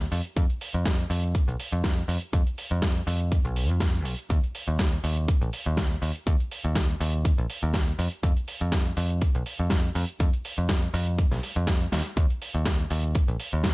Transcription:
0.01 closed hi-hat
0.12 picked electric bass F2, open hi-hat
0.25 closed hi-hat
0.36 picked electric bass F2, kick, closed hi-hat
0.50 closed hi-hat
0.61 open hi-hat
0.74 picked electric bass F2
0.86 kick, snare, closed hi-hat
0.99 closed hi-hat
1.10 picked electric bass F2, open hi-hat
1.24 closed hi-hat
1.35 muted picked electric bass stroke, kick, closed hi-hat
1.48 picked electric bass B1, closed hi-hat
1.60 open hi-hat
1.72 picked electric bass F2, closed hi-hat
1.84 kick, snare, closed hi-hat
1.98 closed hi-hat
2.08 picked electric bass F2, open hi-hat
2.22 closed hi-hat
2.33 picked electric bass F2, kick, closed hi-hat
2.47 closed hi-hat
2.58 open hi-hat
2.71 picked electric bass F2, closed hi-hat
2.82 kick, snare, closed hi-hat
2.96 closed hi-hat
3.07 picked electric bass F2, open hi-hat
3.21 closed hi-hat
3.32 kick, closed hi-hat
3.45 picked electric bass B1, closed hi-hat
3.56 open hi-hat
3.69 picked electric bass F2, closed hi-hat
3.80 kick, snare, closed hi-hat
3.94 closed hi-hat
4.05 picked electric bass B1, open hi-hat
4.19 closed hi-hat
4.30 picked electric bass D#2, kick, closed hi-hat
4.44 closed hi-hat
4.55 open hi-hat
4.68 picked electric bass D#2, closed hi-hat
4.79 kick, snare, closed hi-hat
4.93 closed hi-hat
5.04 picked electric bass D#2, open hi-hat
5.17 closed hi-hat
5.28 muted picked electric bass stroke, kick, closed hi-hat
5.41 picked electric bass A#1, closed hi-hat
5.53 open hi-hat
5.66 picked electric bass D#2, closed hi-hat
5.77 kick, snare, closed hi-hat
5.91 closed hi-hat
6.02 picked electric bass D#2, open hi-hat
6.16 closed hi-hat
6.27 picked electric bass D#2, kick, closed hi-hat
6.40 closed hi-hat
6.51 open hi-hat
6.64 picked electric bass D#2, closed hi-hat
6.75 kick, snare, closed hi-hat
6.89 closed hi-hat
7.00 picked electric bass D#2, open hi-hat
7.14 closed hi-hat
7.25 kick, closed hi-hat
7.38 picked electric bass A#1, closed hi-hat
7.50 open hi-hat
7.63 picked electric bass D#2, closed hi-hat
7.74 kick, snare, closed hi-hat
7.88 closed hi-hat
7.99 picked electric bass F2, open hi-hat
8.12 closed hi-hat
8.23 picked electric bass F2, kick, closed hi-hat
8.37 closed hi-hat
8.48 open hi-hat
8.61 picked electric bass F2, closed hi-hat
8.72 kick, snare, closed hi-hat
8.86 closed hi-hat
8.97 picked electric bass F2, open hi-hat
9.10 closed hi-hat
9.21 muted picked electric bass stroke, kick, closed hi-hat
9.35 picked electric bass B1, closed hi-hat
9.46 open hi-hat
9.59 picked electric bass F2, closed hi-hat
9.70 kick, snare, closed hi-hat
9.84 closed hi-hat
9.95 picked electric bass F2, open hi-hat
10.09 closed hi-hat
10.20 picked electric bass F2, kick, closed hi-hat
10.33 closed hi-hat
10.45 open hi-hat
10.58 picked electric bass F2, closed hi-hat
10.69 kick, snare, closed hi-hat
10.83 closed hi-hat
10.94 picked electric bass F2, open hi-hat
11.07 closed hi-hat
11.18 kick, closed hi-hat
11.31 picked electric bass B1, snare, closed hi-hat
11.43 open hi-hat
11.56 picked electric bass F2, closed hi-hat
11.67 kick, snare, closed hi-hat
11.81 closed hi-hat
11.92 picked electric bass D#2, snare, open hi-hat
12.06 closed hi-hat
12.17 picked electric bass D#2, kick, closed hi-hat
12.30 closed hi-hat
12.42 open hi-hat
12.55 picked electric bass D#2, closed hi-hat
12.66 kick, snare, closed hi-hat
12.79 closed hi-hat
12.90 picked electric bass D#2, open hi-hat
13.04 closed hi-hat
13.15 muted picked electric bass stroke, kick, closed hi-hat
13.28 picked electric bass A#1, closed hi-hat
13.40 open hi-hat
13.53 picked electric bass D#2, closed hi-hat
13.64 kick, snare, closed hi-hat

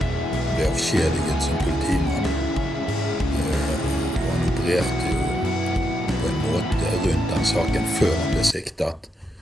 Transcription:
Already playing: clean electric guitar E2 B2 E3 G#3 B3 E4, overdriven electric guitar E3, twelve-string acoustic guitar E3 E4
0.00 picked electric bass E1, overdriven electric guitar E3 G#3 B3 E4, twelve-string acoustic guitar G#4, lead electric guitar E5, kick, crash
0.32 picked electric bass B1, overdriven electric guitar E3 G#3 B3 E4, twelve-string acoustic guitar B3, crash
0.65 overdriven electric guitar G#3 B3 E4, twelve-string acoustic guitar G#4, kick, crash
0.95 picked electric bass E1, overdriven electric guitar E3 G#3 B3 E4, twelve-string acoustic guitar E4, lead electric guitar G#5, snare, crash
1.28 picked electric bass C#2, overdriven electric guitar E3 G#3 B3 E4, twelve-string acoustic guitar G#4, crash
1.58 picked electric bass C#2, overdriven electric guitar C#3 G#3, clean electric guitar E3, twelve-string acoustic guitar E3, lead electric guitar G#5, kick, crash
1.62 overdriven electric guitar C#4 E4
1.92 picked electric bass C#2, twelve-string acoustic guitar E3, overdriven electric guitar G#3 C#4 E4, kick, crash
2.09 lead electric guitar F#5
2.23 picked electric bass C#2, overdriven electric guitar C#3 G#3 C#4 E4, twelve-string acoustic guitar C#4, lead electric guitar E5, snare, crash
2.55 overdriven electric guitar C#3 G#3 C#4 E4, picked electric bass C#3, twelve-string acoustic guitar G#4, kick, crash
2.87 picked electric bass G#2, overdriven electric guitar C#3 G#3 C#4 E4, twelve-string acoustic guitar G#3, crash
3.19 picked electric bass C#2, overdriven electric guitar G#3 C#4 E4, twelve-string acoustic guitar G#4, kick, crash
3.51 picked electric bass C#2, overdriven electric guitar C#3 G#3 C#4 E4, twelve-string acoustic guitar C#4, snare, crash
3.82 picked electric bass C#2, overdriven electric guitar C#3 G#3 C#4 E4, twelve-string acoustic guitar G#4, crash
4.15 picked electric bass B1, overdriven electric guitar B2 E3 F#3 B3 E4, twelve-string acoustic guitar E3, clean electric guitar F#4, kick, crash
4.47 twelve-string acoustic guitar E3, overdriven electric guitar F#3 B3 E4, kick, crash
4.78 picked electric bass B1, overdriven electric guitar B2 E3 F#3 B3 E4, twelve-string acoustic guitar E4, lead electric guitar F#5, snare, crash
5.10 picked electric bass B1, overdriven electric guitar B2 E3 B3 E4, twelve-string acoustic guitar F#4, kick, crash
5.14 overdriven electric guitar F#3
5.42 picked electric bass F#2, overdriven electric guitar B2 E3 F#3 B3 E4, twelve-string acoustic guitar B3, lead electric guitar F#5, crash
5.74 overdriven electric guitar F#3 B3 E4, twelve-string acoustic guitar F#4, kick, crash
6.06 picked electric bass B1, overdriven electric guitar B2 E3 F#3 B3 E4, twelve-string acoustic guitar E4, lead electric guitar B5, snare, crash
6.39 picked electric bass A2, overdriven electric guitar B2 E3 F#3 B3 E4, twelve-string acoustic guitar F#4, crash
6.71 picked electric bass A1, overdriven electric guitar A2 E3 A3 C#4 E4, twelve-string acoustic guitar E3, clean electric guitar B3, lead electric guitar A5, kick, crash
7.03 picked electric bass A1, twelve-string acoustic guitar E3, overdriven electric guitar A3 C#4 E4, kick, crash
7.35 picked electric bass A1, overdriven electric guitar A2 E3 A3 C#4 E4, twelve-string acoustic guitar C#4, lead electric guitar F#5, snare, crash
7.67 overdriven electric guitar A2 E3 A3 C#4 E4, picked electric bass A2, twelve-string acoustic guitar A4, kick, crash
8.00 picked electric bass E2, overdriven electric guitar A2 E3 A3 C#4 E4, twelve-string acoustic guitar B3, lead electric guitar E5, crash
8.31 picked electric bass A1, overdriven electric guitar A3 C#4 E4, twelve-string acoustic guitar A4, kick, crash

